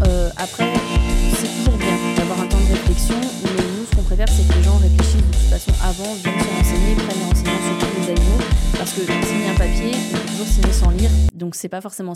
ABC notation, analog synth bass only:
X:1
M:4/4
L:1/16
Q:"Swing 16ths" 1/4=85
K:Dm
V:1 name="Analog synth bass" clef=bass
D,,, z4 z D,,, z6 z A,,, z | D,,, z4 z D,,,2 D,,6 A,,, z | D,,, z4 z D,,, z6 z A,,, z | D,,, z4 z D,,, z4 F,,, A,,,2 D,,2 |]